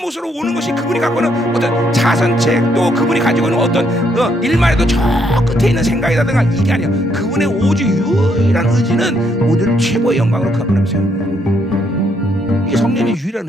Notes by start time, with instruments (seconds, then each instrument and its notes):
0.43 cello section A#2, ambient pad F3 A#3 C#4 A#4, synth pluck A#3, viola section C#4 F4
0.69 synth pluck C#4
0.95 synth pluck A#4
1.20 synth pluck A#3
1.46 synth pluck F4
1.72 synth pluck A#4
1.97 synth pluck A#3
2.22 synth pluck F4
2.48 synth pluck A#3
2.74 synth pluck C#4
3.01 synth pluck A#4
3.26 synth pluck A#3
3.52 synth pluck F4
3.77 synth pluck A#4
4.02 synth pluck A#3
4.29 synth pluck F4
4.53 analog synth bass A#2, cello section A#2, ambient pad F3 A#3 C#4 A#4, synth pluck A#3, impact
4.78 cello section A#2, analog synth bass A#3, synth pluck F4
5.04 cello section A#2, analog synth bass A#3, synth pluck F4
5.30 analog synth bass A#2, cello section A#2, synth pluck A#4
5.56 analog synth bass A#2, cello section A#2, synth pluck A#3
5.81 analog synth bass A#3
6.07 analog synth bass A#2
6.33 analog synth bass A#2, cello section A#2, synth pluck C#4
6.58 analog synth bass G2, cello section G2, synth pluck G3, ambient pad G3 D4
6.84 cello section G2, analog synth bass G3, synth pluck D4
7.10 cello section G2, analog synth bass G3, synth pluck D4
7.36 analog synth bass G2, cello section G2, synth pluck G4
7.60 analog synth bass G2, cello section G2, synth pluck G3
7.87 analog synth bass G3
8.13 analog synth bass G2
8.38 analog synth bass G2, cello section G2, synth pluck A#3
8.64 analog synth bass A#2, cello section A#2, ambient pad F3 C#4, synth pluck A#3
8.90 cello section A#2, analog synth bass A#3, synth pluck F4
9.15 cello section A#2, analog synth bass A#3, synth pluck F4
9.41 analog synth bass A#2, cello section A#2, synth pluck A#4
9.66 analog synth bass A#2, cello section A#2, synth pluck A#3
9.92 analog synth bass A#3
10.17 analog synth bass A#2
10.43 analog synth bass A#2, cello section A#2, synth pluck C#4
10.69 analog synth bass G2, cello section G2, synth pluck G3, ambient pad G3 A#3 D4 A#4
10.94 cello section G2, analog synth bass G3, synth pluck D4
11.20 cello section G2, analog synth bass G3, synth pluck D4
11.46 analog synth bass G2, cello section G2, synth pluck G4
11.71 analog synth bass G2, cello section G2, synth pluck G3
11.97 analog synth bass G3
12.23 analog synth bass G2
12.48 analog synth bass G2, cello section G2, synth pluck A#3
12.74 analog synth bass A#2, cello section A#2, ambient pad F3 C#4, synth pluck A#3
13.00 cello section A#2, analog synth bass A#3, synth pluck F4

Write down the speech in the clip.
모습으로 오는 것이 그분이 갖고 있는 어떤 자선책 또 그분이 가지고 있는 어떤 어, 일만 해도 저 끝에 있는 생각이라든가 이게 아니야. 그분의 오직 유일한 의지는 우리를 최고의 영광으로 그 앞에 세우는 거란 말이야. 이게 성령의 유일한